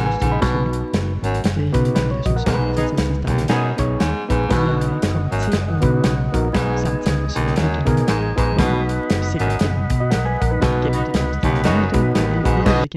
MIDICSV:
0, 0, Header, 1, 8, 480
1, 0, Start_track
1, 0, Key_signature, 5, "major"
1, 0, Tempo, 509771
1, 400, Time_signature, 4, 2, 24, 8
1, 12094, End_track
2, 0, Start_track
2, 0, Title_t, "Tonewheel organ"
2, 0, Program_c, 0, 16
2, 4239, Note_on_c, 0, 75, 64
2, 4244, Note_on_c, 0, 78, 54
2, 6144, Note_off_c, 0, 78, 0
2, 6152, Note_on_c, 0, 80, 60
2, 8060, Note_off_c, 0, 80, 0
2, 8079, Note_on_c, 0, 83, 69
2, 8084, Note_on_c, 0, 78, 64
2, 9983, Note_off_c, 0, 83, 0
2, 11885, Note_off_c, 0, 75, 0
2, 11885, Note_off_c, 0, 78, 0
2, 11925, Note_on_c, 0, 75, 61
2, 11926, Note_on_c, 0, 78, 57
2, 11926, Note_on_c, 0, 83, 74
2, 12094, Note_off_c, 0, 75, 0
2, 12094, Note_off_c, 0, 78, 0
2, 12094, Note_off_c, 0, 83, 0
2, 12094, End_track
3, 0, Start_track
3, 0, Title_t, "Reed electric piano"
3, 0, Program_c, 1, 4
3, 55, Note_on_c, 1, 80, 67
3, 64, Note_on_c, 1, 71, 58
3, 286, Note_off_c, 1, 80, 0
3, 291, Note_off_c, 1, 71, 0
3, 296, Note_on_c, 1, 83, 61
3, 303, Note_on_c, 1, 75, 50
3, 381, Note_on_c, 1, 59, 79
3, 389, Note_on_c, 1, 63, 72
3, 394, Note_on_c, 1, 66, 72
3, 397, Note_on_c, 1, 71, 90
3, 527, Note_off_c, 1, 83, 0
3, 530, Note_off_c, 1, 75, 0
3, 1046, Note_off_c, 1, 59, 0
3, 1050, Note_off_c, 1, 63, 0
3, 1052, Note_off_c, 1, 66, 0
3, 1054, Note_off_c, 1, 71, 0
3, 1626, Note_on_c, 1, 59, 80
3, 1628, Note_on_c, 1, 63, 69
3, 1632, Note_on_c, 1, 66, 74
3, 1641, Note_on_c, 1, 71, 88
3, 1826, Note_off_c, 1, 71, 0
3, 1832, Note_off_c, 1, 63, 0
3, 1834, Note_off_c, 1, 66, 0
3, 1838, Note_on_c, 1, 71, 63
3, 1844, Note_on_c, 1, 63, 51
3, 1919, Note_off_c, 1, 59, 0
3, 1973, Note_off_c, 1, 71, 0
3, 1977, Note_off_c, 1, 63, 0
3, 1984, Note_on_c, 1, 73, 66
3, 2118, Note_off_c, 1, 73, 0
3, 2124, Note_on_c, 1, 75, 64
3, 2125, Note_on_c, 1, 66, 54
3, 2217, Note_off_c, 1, 75, 0
3, 2218, Note_off_c, 1, 66, 0
3, 2222, Note_on_c, 1, 78, 58
3, 2225, Note_on_c, 1, 70, 50
3, 2317, Note_on_c, 1, 59, 74
3, 2319, Note_on_c, 1, 63, 73
3, 2321, Note_off_c, 1, 70, 0
3, 2329, Note_on_c, 1, 68, 70
3, 2332, Note_on_c, 1, 70, 73
3, 2392, Note_on_c, 1, 71, 89
3, 2394, Note_off_c, 1, 70, 0
3, 2450, Note_off_c, 1, 78, 0
3, 2973, Note_off_c, 1, 59, 0
3, 2975, Note_off_c, 1, 63, 0
3, 2980, Note_off_c, 1, 68, 0
3, 3011, Note_off_c, 1, 71, 0
3, 3549, Note_on_c, 1, 59, 80
3, 3560, Note_on_c, 1, 63, 70
3, 3561, Note_on_c, 1, 68, 68
3, 3573, Note_on_c, 1, 73, 91
3, 3840, Note_off_c, 1, 59, 0
3, 3845, Note_off_c, 1, 63, 0
3, 3846, Note_off_c, 1, 68, 0
3, 3852, Note_off_c, 1, 73, 0
3, 4037, Note_on_c, 1, 59, 75
3, 4043, Note_on_c, 1, 63, 60
3, 4052, Note_on_c, 1, 68, 63
3, 4054, Note_on_c, 1, 71, 75
3, 4169, Note_off_c, 1, 59, 0
3, 4172, Note_off_c, 1, 63, 0
3, 4176, Note_off_c, 1, 68, 0
3, 4177, Note_off_c, 1, 71, 0
3, 4227, Note_on_c, 1, 59, 82
3, 4232, Note_on_c, 1, 63, 74
3, 4242, Note_on_c, 1, 66, 72
3, 4243, Note_on_c, 1, 71, 89
3, 4889, Note_off_c, 1, 59, 0
3, 4892, Note_off_c, 1, 63, 0
3, 4896, Note_off_c, 1, 66, 0
3, 4897, Note_off_c, 1, 71, 0
3, 5466, Note_on_c, 1, 59, 74
3, 5475, Note_on_c, 1, 63, 70
3, 5480, Note_on_c, 1, 66, 74
3, 5486, Note_on_c, 1, 71, 88
3, 5759, Note_off_c, 1, 59, 0
3, 5764, Note_off_c, 1, 63, 0
3, 5766, Note_off_c, 1, 66, 0
3, 5769, Note_off_c, 1, 71, 0
3, 5954, Note_on_c, 1, 59, 71
3, 5963, Note_on_c, 1, 63, 67
3, 5968, Note_on_c, 1, 66, 68
3, 5975, Note_on_c, 1, 70, 75
3, 6088, Note_off_c, 1, 59, 0
3, 6092, Note_off_c, 1, 63, 0
3, 6095, Note_off_c, 1, 66, 0
3, 6099, Note_off_c, 1, 70, 0
3, 6146, Note_on_c, 1, 59, 78
3, 6152, Note_on_c, 1, 63, 72
3, 6161, Note_on_c, 1, 68, 78
3, 6166, Note_on_c, 1, 71, 92
3, 6810, Note_off_c, 1, 59, 0
3, 6812, Note_off_c, 1, 63, 0
3, 6817, Note_off_c, 1, 68, 0
3, 6819, Note_off_c, 1, 71, 0
3, 7393, Note_on_c, 1, 59, 85
3, 7399, Note_on_c, 1, 63, 68
3, 7403, Note_on_c, 1, 68, 78
3, 7407, Note_on_c, 1, 70, 91
3, 7684, Note_off_c, 1, 59, 0
3, 7687, Note_off_c, 1, 63, 0
3, 7689, Note_off_c, 1, 68, 0
3, 7691, Note_off_c, 1, 70, 0
3, 7872, Note_on_c, 1, 59, 71
3, 7875, Note_on_c, 1, 63, 68
3, 7880, Note_on_c, 1, 68, 68
3, 7887, Note_on_c, 1, 71, 79
3, 8008, Note_off_c, 1, 59, 0
3, 8010, Note_off_c, 1, 63, 0
3, 8012, Note_off_c, 1, 68, 0
3, 8016, Note_off_c, 1, 71, 0
3, 8064, Note_on_c, 1, 59, 80
3, 8067, Note_on_c, 1, 61, 57
3, 8077, Note_on_c, 1, 66, 69
3, 8085, Note_on_c, 1, 71, 84
3, 8130, Note_on_c, 1, 63, 76
3, 8143, Note_off_c, 1, 61, 0
3, 8730, Note_off_c, 1, 59, 0
3, 8736, Note_off_c, 1, 66, 0
3, 8740, Note_off_c, 1, 71, 0
3, 8763, Note_off_c, 1, 63, 0
3, 9419, Note_on_c, 1, 75, 63
3, 9424, Note_on_c, 1, 66, 51
3, 9512, Note_on_c, 1, 78, 63
3, 9514, Note_on_c, 1, 70, 54
3, 9516, Note_off_c, 1, 75, 0
3, 9519, Note_off_c, 1, 66, 0
3, 9653, Note_off_c, 1, 78, 0
3, 9654, Note_off_c, 1, 70, 0
3, 9655, Note_on_c, 1, 80, 70
3, 9656, Note_on_c, 1, 71, 53
3, 9795, Note_off_c, 1, 80, 0
3, 9796, Note_off_c, 1, 71, 0
3, 9796, Note_on_c, 1, 78, 62
3, 9807, Note_on_c, 1, 70, 57
3, 9895, Note_off_c, 1, 78, 0
3, 9895, Note_on_c, 1, 71, 58
3, 9901, Note_off_c, 1, 70, 0
3, 9902, Note_on_c, 1, 63, 49
3, 9980, Note_off_c, 1, 63, 0
3, 9984, Note_on_c, 1, 59, 73
3, 9991, Note_off_c, 1, 71, 0
3, 9992, Note_on_c, 1, 63, 69
3, 9994, Note_on_c, 1, 66, 72
3, 10002, Note_on_c, 1, 71, 94
3, 10649, Note_off_c, 1, 59, 0
3, 10653, Note_off_c, 1, 63, 0
3, 10655, Note_off_c, 1, 66, 0
3, 10658, Note_off_c, 1, 71, 0
3, 11224, Note_on_c, 1, 59, 74
3, 11233, Note_on_c, 1, 63, 68
3, 11239, Note_on_c, 1, 66, 74
3, 11241, Note_on_c, 1, 71, 86
3, 11519, Note_off_c, 1, 59, 0
3, 11524, Note_off_c, 1, 63, 0
3, 11527, Note_off_c, 1, 66, 0
3, 11528, Note_off_c, 1, 71, 0
3, 11710, Note_on_c, 1, 59, 67
3, 11712, Note_on_c, 1, 63, 66
3, 11717, Note_on_c, 1, 66, 65
3, 11727, Note_on_c, 1, 71, 76
3, 11847, Note_off_c, 1, 59, 0
3, 11848, Note_off_c, 1, 63, 0
3, 11850, Note_off_c, 1, 66, 0
3, 11855, Note_off_c, 1, 71, 0
3, 11903, Note_on_c, 1, 59, 81
3, 11911, Note_on_c, 1, 63, 74
3, 11916, Note_on_c, 1, 66, 74
3, 11923, Note_on_c, 1, 71, 90
3, 12094, Note_off_c, 1, 59, 0
3, 12094, Note_off_c, 1, 63, 0
3, 12094, Note_off_c, 1, 66, 0
3, 12094, Note_off_c, 1, 71, 0
3, 12094, End_track
4, 0, Start_track
4, 0, Title_t, "String section"
4, 0, Program_c, 2, 48
4, 11921, Note_on_c, 2, 75, 93
4, 11922, Note_on_c, 2, 59, 78
4, 11922, Note_on_c, 2, 66, 79
4, 12094, Note_off_c, 2, 59, 0
4, 12094, Note_off_c, 2, 66, 0
4, 12094, Note_off_c, 2, 75, 0
4, 12094, End_track
5, 0, Start_track
5, 0, Title_t, "Horn section"
5, 0, Program_c, 3, 61
5, 2604, Note_on_c, 3, 59, 75
5, 2604, Note_on_c, 3, 63, 77
5, 2604, Note_on_c, 3, 68, 87
5, 2687, Note_off_c, 3, 59, 0
5, 2687, Note_off_c, 3, 68, 0
5, 2688, Note_off_c, 3, 63, 0
5, 3288, Note_on_c, 3, 59, 78
5, 3288, Note_on_c, 3, 68, 90
5, 3290, Note_on_c, 3, 63, 80
5, 3466, Note_off_c, 3, 59, 0
5, 3466, Note_off_c, 3, 68, 0
5, 3468, Note_off_c, 3, 63, 0
5, 10288, Note_on_c, 3, 63, 81
5, 10290, Note_on_c, 3, 59, 79
5, 10291, Note_on_c, 3, 66, 86
5, 10372, Note_off_c, 3, 63, 0
5, 10373, Note_off_c, 3, 59, 0
5, 10373, Note_off_c, 3, 66, 0
5, 10965, Note_on_c, 3, 63, 79
5, 10966, Note_on_c, 3, 59, 79
5, 10971, Note_on_c, 3, 66, 93
5, 11145, Note_off_c, 3, 63, 0
5, 11146, Note_off_c, 3, 59, 0
5, 11149, Note_off_c, 3, 66, 0
5, 11929, Note_on_c, 3, 63, 72
5, 11931, Note_on_c, 3, 59, 72
5, 11931, Note_on_c, 3, 66, 85
5, 12094, Note_off_c, 3, 59, 0
5, 12094, Note_off_c, 3, 63, 0
5, 12094, Note_off_c, 3, 66, 0
5, 12094, End_track
6, 0, Start_track
6, 0, Title_t, "Baritone saxophone"
6, 0, Program_c, 4, 67
6, 0, Note_on_c, 4, 44, 73
6, 144, Note_off_c, 4, 44, 0
6, 198, Note_on_c, 4, 44, 74
6, 358, Note_off_c, 4, 44, 0
6, 392, Note_on_c, 4, 47, 86
6, 622, Note_off_c, 4, 47, 0
6, 1160, Note_on_c, 4, 42, 70
6, 1318, Note_off_c, 4, 42, 0
6, 2319, Note_on_c, 4, 44, 70
6, 2546, Note_off_c, 4, 44, 0
6, 3081, Note_on_c, 4, 39, 78
6, 3239, Note_off_c, 4, 39, 0
6, 3286, Note_on_c, 4, 42, 79
6, 3510, Note_off_c, 4, 42, 0
6, 3762, Note_on_c, 4, 44, 68
6, 3988, Note_off_c, 4, 44, 0
6, 4049, Note_on_c, 4, 44, 73
6, 4204, Note_off_c, 4, 44, 0
6, 4251, Note_on_c, 4, 47, 84
6, 4473, Note_off_c, 4, 47, 0
6, 5003, Note_on_c, 4, 42, 75
6, 5161, Note_off_c, 4, 42, 0
6, 6161, Note_on_c, 4, 44, 71
6, 6389, Note_off_c, 4, 44, 0
6, 6923, Note_on_c, 4, 39, 81
6, 7082, Note_off_c, 4, 39, 0
6, 7122, Note_on_c, 4, 42, 76
6, 7349, Note_off_c, 4, 42, 0
6, 7605, Note_on_c, 4, 44, 76
6, 7831, Note_off_c, 4, 44, 0
6, 7889, Note_on_c, 4, 44, 75
6, 8045, Note_off_c, 4, 44, 0
6, 8086, Note_on_c, 4, 47, 88
6, 8312, Note_off_c, 4, 47, 0
6, 8850, Note_on_c, 4, 42, 70
6, 9006, Note_off_c, 4, 42, 0
6, 9998, Note_on_c, 4, 47, 76
6, 10228, Note_off_c, 4, 47, 0
6, 10766, Note_on_c, 4, 39, 79
6, 10924, Note_off_c, 4, 39, 0
6, 10955, Note_on_c, 4, 42, 77
6, 11186, Note_off_c, 4, 42, 0
6, 11436, Note_on_c, 4, 39, 62
6, 11666, Note_off_c, 4, 39, 0
6, 11712, Note_on_c, 4, 44, 74
6, 11875, Note_off_c, 4, 44, 0
6, 11914, Note_on_c, 4, 47, 85
6, 12094, Note_off_c, 4, 47, 0
6, 12094, End_track
7, 0, Start_track
7, 0, Title_t, "Fingered electric bass"
7, 0, Program_c, 5, 33
7, 0, Note_on_c, 5, 33, 86
7, 136, Note_off_c, 5, 33, 0
7, 203, Note_on_c, 5, 34, 81
7, 352, Note_off_c, 5, 34, 0
7, 400, Note_on_c, 5, 35, 98
7, 763, Note_off_c, 5, 35, 0
7, 877, Note_on_c, 5, 30, 88
7, 1093, Note_off_c, 5, 30, 0
7, 1151, Note_on_c, 5, 32, 77
7, 1305, Note_off_c, 5, 32, 0
7, 1357, Note_on_c, 5, 30, 84
7, 1573, Note_off_c, 5, 30, 0
7, 1645, Note_on_c, 5, 47, 92
7, 1793, Note_off_c, 5, 47, 0
7, 1840, Note_on_c, 5, 35, 81
7, 2054, Note_off_c, 5, 35, 0
7, 2124, Note_on_c, 5, 34, 93
7, 2273, Note_off_c, 5, 34, 0
7, 2317, Note_on_c, 5, 35, 92
7, 2681, Note_off_c, 5, 35, 0
7, 2802, Note_on_c, 5, 37, 88
7, 3016, Note_off_c, 5, 37, 0
7, 3079, Note_on_c, 5, 35, 79
7, 3229, Note_off_c, 5, 35, 0
7, 3285, Note_on_c, 5, 47, 85
7, 3498, Note_off_c, 5, 47, 0
7, 3564, Note_on_c, 5, 35, 91
7, 3713, Note_off_c, 5, 35, 0
7, 3773, Note_on_c, 5, 39, 80
7, 3875, Note_off_c, 5, 39, 0
7, 4053, Note_on_c, 5, 34, 77
7, 4198, Note_off_c, 5, 34, 0
7, 4245, Note_on_c, 5, 35, 96
7, 4606, Note_off_c, 5, 35, 0
7, 4731, Note_on_c, 5, 30, 87
7, 4942, Note_off_c, 5, 30, 0
7, 5008, Note_on_c, 5, 32, 77
7, 5155, Note_off_c, 5, 32, 0
7, 5205, Note_on_c, 5, 30, 82
7, 5418, Note_off_c, 5, 30, 0
7, 5490, Note_on_c, 5, 47, 93
7, 5636, Note_off_c, 5, 47, 0
7, 5687, Note_on_c, 5, 35, 88
7, 5899, Note_off_c, 5, 35, 0
7, 5967, Note_on_c, 5, 34, 84
7, 6115, Note_off_c, 5, 34, 0
7, 6161, Note_on_c, 5, 35, 98
7, 6525, Note_off_c, 5, 35, 0
7, 6652, Note_on_c, 5, 37, 81
7, 6863, Note_off_c, 5, 37, 0
7, 6930, Note_on_c, 5, 35, 70
7, 7077, Note_off_c, 5, 35, 0
7, 7133, Note_on_c, 5, 39, 89
7, 7344, Note_off_c, 5, 39, 0
7, 7410, Note_on_c, 5, 47, 101
7, 7557, Note_off_c, 5, 47, 0
7, 7613, Note_on_c, 5, 33, 81
7, 7824, Note_off_c, 5, 33, 0
7, 7890, Note_on_c, 5, 34, 83
7, 8037, Note_off_c, 5, 34, 0
7, 8084, Note_on_c, 5, 35, 99
7, 8447, Note_off_c, 5, 35, 0
7, 8570, Note_on_c, 5, 30, 81
7, 8783, Note_off_c, 5, 30, 0
7, 8849, Note_on_c, 5, 32, 80
7, 8997, Note_off_c, 5, 32, 0
7, 9044, Note_on_c, 5, 30, 91
7, 9259, Note_off_c, 5, 30, 0
7, 9325, Note_on_c, 5, 47, 83
7, 9533, Note_on_c, 5, 35, 85
7, 9547, Note_off_c, 5, 47, 0
7, 9745, Note_off_c, 5, 35, 0
7, 9808, Note_on_c, 5, 34, 88
7, 9957, Note_off_c, 5, 34, 0
7, 10004, Note_on_c, 5, 35, 98
7, 10367, Note_off_c, 5, 35, 0
7, 10485, Note_on_c, 5, 37, 76
7, 10699, Note_off_c, 5, 37, 0
7, 10762, Note_on_c, 5, 35, 72
7, 10972, Note_on_c, 5, 30, 84
7, 10986, Note_off_c, 5, 35, 0
7, 11183, Note_off_c, 5, 30, 0
7, 11244, Note_on_c, 5, 47, 93
7, 11394, Note_off_c, 5, 47, 0
7, 11446, Note_on_c, 5, 33, 75
7, 11659, Note_off_c, 5, 33, 0
7, 11725, Note_on_c, 5, 34, 71
7, 11874, Note_off_c, 5, 34, 0
7, 11922, Note_on_c, 5, 35, 99
7, 12094, Note_off_c, 5, 35, 0
7, 12094, End_track
8, 0, Start_track
8, 0, Title_t, "Drums"
8, 203, Note_on_c, 9, 36, 78
8, 206, Note_on_c, 9, 42, 68
8, 297, Note_off_c, 9, 36, 0
8, 301, Note_off_c, 9, 42, 0
8, 396, Note_on_c, 9, 42, 80
8, 398, Note_on_c, 9, 36, 104
8, 401, Note_on_c, 9, 38, 93
8, 491, Note_off_c, 9, 42, 0
8, 492, Note_off_c, 9, 36, 0
8, 496, Note_off_c, 9, 38, 0
8, 689, Note_on_c, 9, 42, 57
8, 783, Note_off_c, 9, 42, 0
8, 881, Note_on_c, 9, 42, 75
8, 888, Note_on_c, 9, 38, 102
8, 975, Note_off_c, 9, 42, 0
8, 982, Note_off_c, 9, 38, 0
8, 1166, Note_on_c, 9, 42, 55
8, 1260, Note_off_c, 9, 42, 0
8, 1266, Note_on_c, 9, 42, 50
8, 1354, Note_off_c, 9, 42, 0
8, 1354, Note_on_c, 9, 42, 73
8, 1369, Note_on_c, 9, 38, 102
8, 1449, Note_off_c, 9, 42, 0
8, 1464, Note_off_c, 9, 38, 0
8, 1638, Note_on_c, 9, 42, 69
8, 1643, Note_on_c, 9, 36, 88
8, 1732, Note_off_c, 9, 42, 0
8, 1737, Note_off_c, 9, 36, 0
8, 1742, Note_on_c, 9, 42, 46
8, 1837, Note_off_c, 9, 42, 0
8, 1842, Note_on_c, 9, 42, 82
8, 1845, Note_on_c, 9, 38, 98
8, 1936, Note_off_c, 9, 42, 0
8, 1939, Note_off_c, 9, 38, 0
8, 2125, Note_on_c, 9, 36, 89
8, 2128, Note_on_c, 9, 42, 70
8, 2219, Note_off_c, 9, 36, 0
8, 2222, Note_off_c, 9, 42, 0
8, 2318, Note_on_c, 9, 42, 81
8, 2320, Note_on_c, 9, 36, 100
8, 2323, Note_on_c, 9, 38, 90
8, 2413, Note_off_c, 9, 42, 0
8, 2414, Note_off_c, 9, 36, 0
8, 2418, Note_off_c, 9, 38, 0
8, 2605, Note_on_c, 9, 42, 60
8, 2699, Note_off_c, 9, 42, 0
8, 2801, Note_on_c, 9, 42, 81
8, 2809, Note_on_c, 9, 38, 99
8, 2895, Note_off_c, 9, 42, 0
8, 2903, Note_off_c, 9, 38, 0
8, 3081, Note_on_c, 9, 36, 78
8, 3087, Note_on_c, 9, 42, 54
8, 3175, Note_off_c, 9, 36, 0
8, 3181, Note_off_c, 9, 42, 0
8, 3185, Note_on_c, 9, 42, 49
8, 3188, Note_on_c, 9, 38, 30
8, 3277, Note_off_c, 9, 42, 0
8, 3277, Note_on_c, 9, 42, 74
8, 3282, Note_off_c, 9, 38, 0
8, 3292, Note_on_c, 9, 38, 102
8, 3371, Note_off_c, 9, 42, 0
8, 3386, Note_off_c, 9, 38, 0
8, 3560, Note_on_c, 9, 42, 69
8, 3567, Note_on_c, 9, 36, 91
8, 3654, Note_off_c, 9, 42, 0
8, 3661, Note_off_c, 9, 36, 0
8, 3767, Note_on_c, 9, 42, 74
8, 3770, Note_on_c, 9, 38, 101
8, 3861, Note_off_c, 9, 42, 0
8, 3864, Note_off_c, 9, 38, 0
8, 4049, Note_on_c, 9, 36, 85
8, 4052, Note_on_c, 9, 42, 65
8, 4143, Note_off_c, 9, 36, 0
8, 4147, Note_off_c, 9, 42, 0
8, 4241, Note_on_c, 9, 42, 83
8, 4244, Note_on_c, 9, 36, 97
8, 4246, Note_on_c, 9, 38, 95
8, 4335, Note_off_c, 9, 42, 0
8, 4338, Note_off_c, 9, 36, 0
8, 4340, Note_off_c, 9, 38, 0
8, 4532, Note_on_c, 9, 42, 58
8, 4626, Note_off_c, 9, 42, 0
8, 4729, Note_on_c, 9, 42, 85
8, 4736, Note_on_c, 9, 38, 96
8, 4823, Note_off_c, 9, 42, 0
8, 4830, Note_off_c, 9, 38, 0
8, 5011, Note_on_c, 9, 42, 50
8, 5105, Note_off_c, 9, 42, 0
8, 5108, Note_on_c, 9, 42, 52
8, 5195, Note_off_c, 9, 42, 0
8, 5195, Note_on_c, 9, 42, 76
8, 5209, Note_on_c, 9, 38, 96
8, 5289, Note_off_c, 9, 42, 0
8, 5303, Note_off_c, 9, 38, 0
8, 5478, Note_on_c, 9, 42, 68
8, 5486, Note_on_c, 9, 36, 86
8, 5572, Note_off_c, 9, 42, 0
8, 5580, Note_off_c, 9, 36, 0
8, 5685, Note_on_c, 9, 42, 81
8, 5687, Note_on_c, 9, 38, 101
8, 5779, Note_off_c, 9, 42, 0
8, 5782, Note_off_c, 9, 38, 0
8, 5969, Note_on_c, 9, 36, 85
8, 5973, Note_on_c, 9, 42, 69
8, 6063, Note_off_c, 9, 36, 0
8, 6067, Note_off_c, 9, 42, 0
8, 6162, Note_on_c, 9, 42, 84
8, 6163, Note_on_c, 9, 36, 109
8, 6167, Note_on_c, 9, 38, 101
8, 6257, Note_off_c, 9, 36, 0
8, 6257, Note_off_c, 9, 42, 0
8, 6262, Note_off_c, 9, 38, 0
8, 6453, Note_on_c, 9, 42, 56
8, 6547, Note_off_c, 9, 42, 0
8, 6645, Note_on_c, 9, 42, 80
8, 6652, Note_on_c, 9, 38, 103
8, 6739, Note_off_c, 9, 42, 0
8, 6746, Note_off_c, 9, 38, 0
8, 6930, Note_on_c, 9, 42, 53
8, 7024, Note_off_c, 9, 42, 0
8, 7034, Note_on_c, 9, 38, 32
8, 7119, Note_on_c, 9, 42, 77
8, 7128, Note_off_c, 9, 38, 0
8, 7133, Note_on_c, 9, 38, 100
8, 7213, Note_off_c, 9, 42, 0
8, 7228, Note_off_c, 9, 38, 0
8, 7406, Note_on_c, 9, 42, 65
8, 7408, Note_on_c, 9, 36, 90
8, 7500, Note_off_c, 9, 42, 0
8, 7502, Note_off_c, 9, 36, 0
8, 7506, Note_on_c, 9, 42, 44
8, 7600, Note_off_c, 9, 42, 0
8, 7606, Note_on_c, 9, 42, 88
8, 7609, Note_on_c, 9, 38, 103
8, 7700, Note_off_c, 9, 42, 0
8, 7703, Note_off_c, 9, 38, 0
8, 7888, Note_on_c, 9, 36, 88
8, 7893, Note_on_c, 9, 42, 69
8, 7982, Note_off_c, 9, 36, 0
8, 7987, Note_off_c, 9, 42, 0
8, 8084, Note_on_c, 9, 36, 110
8, 8085, Note_on_c, 9, 42, 83
8, 8090, Note_on_c, 9, 38, 101
8, 8178, Note_off_c, 9, 36, 0
8, 8179, Note_off_c, 9, 42, 0
8, 8184, Note_off_c, 9, 38, 0
8, 8372, Note_on_c, 9, 42, 55
8, 8466, Note_off_c, 9, 42, 0
8, 8565, Note_on_c, 9, 42, 80
8, 8572, Note_on_c, 9, 38, 98
8, 8659, Note_off_c, 9, 42, 0
8, 8666, Note_off_c, 9, 38, 0
8, 8846, Note_on_c, 9, 42, 52
8, 8940, Note_off_c, 9, 42, 0
8, 8944, Note_on_c, 9, 42, 48
8, 9032, Note_off_c, 9, 42, 0
8, 9032, Note_on_c, 9, 42, 75
8, 9047, Note_on_c, 9, 38, 108
8, 9126, Note_off_c, 9, 42, 0
8, 9141, Note_off_c, 9, 38, 0
8, 9320, Note_on_c, 9, 42, 66
8, 9325, Note_on_c, 9, 36, 90
8, 9414, Note_off_c, 9, 42, 0
8, 9419, Note_off_c, 9, 36, 0
8, 9524, Note_on_c, 9, 42, 79
8, 9527, Note_on_c, 9, 38, 100
8, 9619, Note_off_c, 9, 42, 0
8, 9621, Note_off_c, 9, 38, 0
8, 9808, Note_on_c, 9, 36, 88
8, 9811, Note_on_c, 9, 42, 67
8, 9902, Note_off_c, 9, 36, 0
8, 9905, Note_off_c, 9, 42, 0
8, 10000, Note_on_c, 9, 42, 74
8, 10003, Note_on_c, 9, 36, 100
8, 10005, Note_on_c, 9, 38, 96
8, 10094, Note_off_c, 9, 42, 0
8, 10097, Note_off_c, 9, 36, 0
8, 10099, Note_off_c, 9, 38, 0
8, 10291, Note_on_c, 9, 42, 63
8, 10385, Note_off_c, 9, 42, 0
8, 10488, Note_on_c, 9, 42, 85
8, 10495, Note_on_c, 9, 38, 96
8, 10582, Note_off_c, 9, 42, 0
8, 10589, Note_off_c, 9, 38, 0
8, 10763, Note_on_c, 9, 36, 77
8, 10772, Note_on_c, 9, 42, 54
8, 10857, Note_off_c, 9, 36, 0
8, 10866, Note_off_c, 9, 42, 0
8, 10870, Note_on_c, 9, 38, 32
8, 10957, Note_on_c, 9, 42, 77
8, 10964, Note_off_c, 9, 38, 0
8, 10972, Note_on_c, 9, 38, 99
8, 11051, Note_off_c, 9, 42, 0
8, 11066, Note_off_c, 9, 38, 0
8, 11240, Note_on_c, 9, 42, 68
8, 11246, Note_on_c, 9, 36, 93
8, 11334, Note_off_c, 9, 42, 0
8, 11340, Note_off_c, 9, 36, 0
8, 11442, Note_on_c, 9, 42, 79
8, 11444, Note_on_c, 9, 38, 97
8, 11536, Note_off_c, 9, 42, 0
8, 11539, Note_off_c, 9, 38, 0
8, 11726, Note_on_c, 9, 36, 90
8, 11732, Note_on_c, 9, 42, 65
8, 11820, Note_off_c, 9, 36, 0
8, 11826, Note_off_c, 9, 42, 0
8, 11919, Note_on_c, 9, 49, 80
8, 11920, Note_on_c, 9, 36, 101
8, 11924, Note_on_c, 9, 38, 99
8, 12014, Note_off_c, 9, 36, 0
8, 12014, Note_off_c, 9, 49, 0
8, 12018, Note_off_c, 9, 38, 0
8, 12094, End_track
0, 0, End_of_file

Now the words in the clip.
har lyst til at lytte til den. Det vil jeg synes var fantastisk dejligt. Jeg kommer til at samtale med Charlotte igen, øh, sikkert gennem Mm, gennem de nærmeste måneder. Det, vi, vi ved ikke